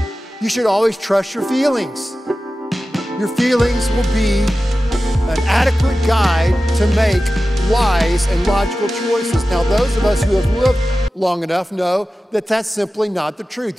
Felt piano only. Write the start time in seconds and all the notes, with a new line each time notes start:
1.38 C4 D4 E4 G4
2.26 C4 D4 E4 G4
2.94 C4 D4 E4
2.98 A4
3.57 A#3 C4
3.62 F4 A4
4.91 A#3 C4 F4 A4
5.80 A#3 C4 F4 A4
6.44 A#3 C4
6.49 F4 C5
8.44 A#3 C4 F4
8.48 A4
9.31 A#3 C4 F4 A4
9.99 A#3 C4 F4 A#4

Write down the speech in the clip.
you should always trust your feelings. Your feelings will be an adequate guide to make wise and logical choices. Now, those of us who have lived long enough know that that's simply not the truth.